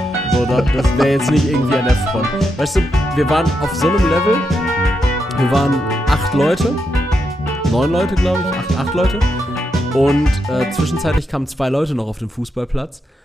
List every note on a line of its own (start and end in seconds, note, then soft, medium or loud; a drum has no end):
0.00 0.13 F#3 loud
0.14 0.25 E3 medium
0.14 0.26 A#3 medium
0.14 0.26 C#4 medium
0.14 0.26 F#4 medium
0.14 0.47 F#5 loud
0.14 ride soft
0.24 0.47 C#2 medium
0.31 snare medium
0.31 ride medium
0.31 shekere loud
0.49 0.65 C#2 loud
0.49 ride medium
0.49 low agogo medium
0.66 0.77 E3 medium
0.66 0.78 A#3 medium
0.66 0.78 C#4 medium
0.66 0.79 F#4 medium
0.66 kick medium
0.66 ride medium
0.77 0.84 A#2 medium
0.84 1.02 B2 loud
0.84 0.95 F#3 medium
0.84 0.95 B3 medium
0.84 0.95 D4 medium
0.84 1.17 C#5 medium
0.84 muted clean electric guitar stroke medium
0.84 kick medium
0.84 ride medium
0.84 low agogo medium
0.84 shekere loud
1.02 1.10 A3 medium
1.02 ride soft
1.19 1.50 B2 medium
1.19 1.30 F#3 medium
1.19 1.30 B3 medium
1.19 1.31 D4 medium
1.19 1.31 F#4 medium
1.19 ride soft
1.19 low agogo medium
1.36 snare medium
1.36 ride medium
1.36 shekere loud
1.54 1.69 B2 medium
1.54 1.63 B4 medium
1.54 ride medium
1.63 1.71 D5 medium
1.71 1.82 F#3 medium
1.71 1.82 B3 medium
1.71 1.83 D4 medium
1.71 1.83 F#4 medium
1.71 1.80 E5 medium
1.71 ride medium
1.71 low agogo medium
1.80 1.89 F#5 medium
1.88 2.05 G2 loud
1.88 1.99 B3 medium
1.88 2.00 D4 medium
1.88 2.00 G4 medium
1.88 1.97 G5 loud
1.88 kick loud
1.88 ride medium
1.88 shekere loud
1.97 2.06 F#5 loud
2.06 2.15 E5 loud
2.06 ride medium
2.06 low agogo medium
2.15 2.23 B2 loud
2.15 2.23 C#5 medium
2.23 2.34 B3 medium
2.23 2.35 D4 medium
2.23 2.35 G4 medium
2.23 2.34 D5 loud
2.23 ride medium
2.23 shekere soft
2.33 2.48 G3 medium
2.41 snare loud
2.41 ride medium
2.41 shekere loud
2.49 shekere soft
2.59 ride medium
2.59 low agogo medium
2.75 2.84 E2 medium
2.75 2.86 B3 medium
2.75 2.87 D4 medium
2.75 2.87 G4 medium
2.75 kick medium
2.75 ride medium
2.75 shekere soft
2.92 3.09 D2 medium
2.92 3.04 E3 medium
2.92 3.04 A3 medium
2.92 3.04 D4 medium
2.92 3.42 F#4 medium
2.92 3.27 F#4 medium
2.92 3.04 F#4 medium
2.92 kick medium
2.92 closed hi-hat medium
2.92 low agogo medium
2.92 shekere medium
2.97 3.44 D4 medium
3.11 closed hi-hat medium
3.19 3.35 D2 medium
3.28 3.39 E3 medium
3.28 3.39 A3 medium
3.28 3.39 D4 medium
3.28 3.40 F#4 medium
3.28 3.62 A4 medium
3.28 closed hi-hat soft
3.28 low agogo medium
3.45 3.61 D2 medium
3.45 3.64 F#4 medium
3.45 3.63 A4 medium
3.45 snare medium
3.45 closed hi-hat medium
3.45 shekere medium
3.64 3.73 G4 medium
3.64 3.72 B4 medium
3.64 3.80 B4 medium
3.64 closed hi-hat medium
3.72 3.87 E2 medium
3.80 3.91 E3 soft
3.80 3.91 A3 medium
3.80 3.92 D4 medium
3.80 3.92 F#4 medium
3.80 4.14 A4 medium
3.80 3.98 A4 medium
3.80 3.97 C#5 loud
3.80 snare soft
3.80 closed hi-hat soft
3.80 low agogo medium
3.98 4.14 F#2 medium
3.98 4.09 E3 medium
3.98 4.09 A#3 medium
3.98 4.09 C#4 medium
3.98 4.09 F#4 medium
3.98 4.48 A#4 medium
3.98 4.47 C#5 loud
3.98 kick medium
3.98 closed hi-hat medium
3.98 shekere medium
4.15 4.33 A#4 medium
4.15 closed hi-hat soft
4.15 low agogo medium
4.15 shekere soft
4.25 4.40 F#3 medium
4.33 4.44 E3 medium
4.33 4.44 A#3 medium
4.33 4.44 C#4 medium
4.33 4.45 F#4 medium
4.33 4.66 C#5 medium
4.33 closed hi-hat soft
4.41 shekere soft
4.50 4.66 E2 medium
4.50 5.01 F#4 medium
4.50 4.99 A#4 loud
4.50 snare medium
4.50 closed hi-hat medium
4.50 shekere medium
4.67 5.01 A#4 medium
4.67 closed hi-hat soft
4.67 low agogo medium
4.67 shekere soft
4.77 4.92 F#2 medium
4.84 4.95 E3 medium
4.84 4.96 A#3 medium
4.84 4.96 C#4 medium
4.84 4.97 F#4 medium
4.84 kick medium
4.84 closed hi-hat medium
5.02 5.18 B2 medium
5.02 5.13 F#3 medium
5.02 5.13 B3 medium
5.02 5.14 D4 medium
5.02 5.14 F#4 medium
5.02 5.23 F#4 medium
5.02 5.21 B4 loud
5.02 5.20 B4 medium
5.02 kick medium
5.02 closed hi-hat medium
5.02 low agogo medium
5.02 shekere medium
5.20 5.39 F#4 medium
5.20 5.38 A4 medium
5.20 5.53 D5 medium
5.20 closed hi-hat soft
5.29 5.45 B2 medium
5.37 5.48 F#3 medium
5.37 5.49 B3 medium
5.37 5.49 D4 medium
5.37 5.55 E4 medium
5.37 5.49 F#4 medium
5.37 5.54 G4 loud
5.37 closed hi-hat soft
5.37 low agogo medium
5.54 5.71 B2 medium
5.54 6.57 D4 medium
5.54 6.56 F#4 medium
5.54 5.72 B4 medium
5.54 snare medium
5.54 closed hi-hat medium
5.54 shekere medium
5.72 6.06 A4 medium
5.72 closed hi-hat medium
5.82 5.97 A2 medium
5.90 6.01 F#3 medium
5.90 6.01 B3 medium
5.90 6.01 D4 medium
5.90 6.02 F#4 medium
5.90 snare soft
5.90 closed hi-hat medium
5.90 low agogo medium
6.07 6.23 G2 medium
6.07 6.18 B3 medium
6.07 6.18 D4 medium
6.07 6.41 B4 medium
6.07 muted clean electric guitar stroke medium
6.07 kick medium
6.07 closed hi-hat medium
6.07 shekere medium
6.24 closed hi-hat soft
6.24 low agogo medium
6.24 shekere soft
6.33 6.49 G3 medium
6.41 6.52 B3 medium
6.41 6.53 D4 medium
6.41 6.53 G4 medium
6.41 closed hi-hat soft
6.51 shekere soft
6.60 6.75 E2 loud
6.60 6.93 G4 medium
6.60 snare medium
6.60 closed hi-hat medium
6.60 shekere medium
6.77 closed hi-hat soft
6.77 low agogo medium
6.77 shekere soft
6.87 7.02 E2 medium
6.94 7.05 B3 medium
6.94 7.05 D4 medium
6.94 7.06 G4 medium
6.94 7.12 B4 medium
6.94 kick medium
6.94 closed hi-hat soft
7.11 7.28 D2 medium
7.11 7.22 E3 medium
7.11 7.23 D4 medium
7.11 7.45 F#4 medium
7.11 7.23 F#4 medium
7.11 muted clean electric guitar stroke medium
7.11 kick medium
7.11 closed hi-hat medium
7.11 low agogo medium
7.11 shekere medium
7.30 closed hi-hat soft
7.38 7.54 D2 medium
7.46 7.57 E3 medium
7.46 7.58 A3 medium
7.46 7.58 F#4 medium
7.46 7.81 A4 medium
7.46 closed hi-hat soft
7.46 low agogo medium
7.64 7.80 D2 medium
7.64 snare medium
7.64 closed hi-hat medium
7.64 shekere medium
7.82 7.99 B4 medium
7.82 closed hi-hat medium
7.91 8.06 E2 medium
7.99 8.10 E3 medium
7.99 8.10 A3 medium
7.99 8.11 D4 medium
7.99 closed hi-hat medium
7.99 low agogo medium
8.16 8.32 F#2 medium
8.16 8.27 E3 medium
8.16 8.28 A#3 medium
8.16 8.28 C#4 medium
8.16 8.28 F#4 loud
8.16 kick medium
8.16 closed hi-hat medium
8.16 shekere medium
8.34 8.51 A#4 medium
8.34 closed hi-hat soft
8.34 low agogo medium
8.34 shekere soft
8.44 8.59 F#3 medium
8.52 8.62 E3 medium
8.52 8.63 A#3 medium
8.52 8.63 C#4 medium
8.52 8.63 F#4 medium
8.52 8.85 C#5 medium
8.52 closed hi-hat medium
8.60 shekere soft
8.69 8.85 E2 loud
8.69 snare medium
8.69 closed hi-hat medium
8.69 shekere medium
8.87 9.20 A#4 medium
8.87 closed hi-hat soft
8.87 low agogo medium
8.97 9.11 A#2 medium
9.03 9.14 E3 medium
9.03 9.15 A#3 medium
9.03 9.16 F#4 medium
9.03 muted clean electric guitar stroke medium
9.03 kick medium
9.03 closed hi-hat medium
9.20 9.37 B2 medium
9.20 9.31 F#3 medium
9.20 9.32 B3 medium
9.20 9.32 D4 medium
9.20 9.32 F#4 medium
9.20 9.38 B4 medium
9.20 kick medium
9.20 closed hi-hat medium
9.20 low agogo medium
9.20 shekere medium
9.39 9.72 D5 medium
9.39 closed hi-hat medium
9.48 9.63 B2 medium
9.56 9.67 F#3 medium
9.56 9.67 B3 medium
9.56 9.67 D4 medium
9.56 9.68 F#4 medium
9.56 closed hi-hat soft
9.56 low agogo medium
9.73 9.90 B2 medium
9.73 9.90 B4 medium
9.73 snare medium
9.73 closed hi-hat medium
9.73 shekere loud
9.91 10.25 A4 medium
9.91 closed hi-hat medium
10.01 10.16 D2 medium
10.07 10.18 F#3 medium
10.07 10.19 B3 medium
10.07 10.19 D4 medium
10.07 10.20 F#4 medium
10.07 snare soft
10.07 closed hi-hat soft
10.07 low agogo medium
10.07 shekere soft
10.17 shekere soft
10.25 10.41 G2 medium
10.25 10.36 B3 medium
10.25 10.36 D4 medium
10.25 10.37 G4 medium
10.25 muted clean electric guitar stroke medium
10.25 kick medium
10.25 closed hi-hat medium
10.25 shekere medium
10.44 closed hi-hat soft
10.44 low agogo medium
10.53 10.68 G3 medium
10.59 10.71 B3 medium
10.59 10.71 D4 medium
10.59 10.78 F#4 medium
10.59 10.72 G4 medium
10.59 closed hi-hat soft
10.70 shekere soft
10.78 10.94 E2 medium
10.78 11.12 G4 medium
10.78 snare medium
10.78 closed hi-hat medium
10.78 shekere medium
10.96 closed hi-hat soft
10.96 low agogo medium
11.05 11.18 G2 medium
11.12 11.18 B3 medium
11.12 11.18 D4 medium
11.12 11.18 G4 medium
11.12 11.18 B4 medium
11.12 kick medium
11.12 closed hi-hat soft